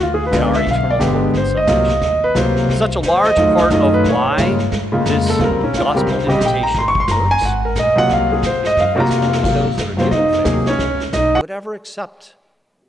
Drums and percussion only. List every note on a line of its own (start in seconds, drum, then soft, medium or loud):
0.33 kick soft
0.33 snare medium
0.33 hi-hat pedal medium
0.53 snare soft
0.67 brush sweep soft
0.67 kick soft
0.67 snare soft
1.00 kick soft
1.00 snare medium
1.00 hi-hat pedal medium
1.34 brush sweep soft
1.34 kick soft
1.34 snare soft
1.67 kick soft
1.67 snare medium
1.67 hi-hat pedal medium
1.89 snare soft
2.02 brush sweep medium
2.02 kick soft
2.02 snare soft
2.35 kick soft
2.35 snare medium
2.35 hi-hat pedal medium
2.56 snare soft
2.69 brush sweep soft
2.69 kick soft
2.69 snare soft
3.03 kick soft
3.03 snare medium
3.03 hi-hat pedal medium
3.24 snare soft
3.37 brush sweep soft
3.37 kick soft
3.37 snare soft
3.57 snare medium
3.70 kick soft
3.70 snare medium
3.70 hi-hat pedal medium
4.04 brush sweep medium
4.04 kick soft
4.04 snare soft
4.38 kick soft
4.38 snare medium
4.38 hi-hat pedal medium
4.59 snare soft
4.72 brush sweep soft
4.72 kick soft
4.72 snare soft
5.06 kick soft
5.06 snare medium
5.06 hi-hat pedal medium
5.26 snare medium
5.40 brush sweep medium
5.40 kick soft
5.40 snare soft
5.73 kick soft
5.73 snare medium
5.73 hi-hat pedal medium
6.07 brush sweep soft
6.07 kick soft
6.07 snare soft
6.19 snare soft
6.29 snare soft
6.41 kick soft
6.41 snare medium
6.41 hi-hat pedal medium
6.74 brush sweep medium
6.74 kick soft
6.74 snare medium
6.95 kick medium
7.08 kick soft
7.08 snare medium
7.08 hi-hat pedal medium
7.41 brush sweep medium
7.41 kick soft
7.41 snare soft
7.75 kick soft
7.75 snare medium
7.75 hi-hat pedal medium
8.09 brush sweep soft
8.09 kick soft
8.09 snare medium
8.43 kick soft
8.43 snare medium
8.43 hi-hat pedal medium
8.64 snare soft
8.77 brush sweep soft
8.77 kick soft
8.77 snare soft
9.10 snare medium
9.10 hi-hat pedal medium
9.22 snare medium
9.33 snare loud
9.44 brush sweep soft
9.44 kick medium
9.44 snare soft
9.44 crash medium
9.77 kick soft
9.77 snare medium
9.77 hi-hat pedal medium
9.98 snare soft
10.11 brush sweep soft
10.11 kick soft
10.11 snare soft
10.33 snare medium
10.45 kick soft
10.45 snare medium
10.45 hi-hat pedal medium
10.66 snare soft
10.79 brush sweep medium
10.79 kick soft
10.79 snare soft
11.00 snare soft
11.13 kick soft
11.13 snare medium
11.13 hi-hat pedal medium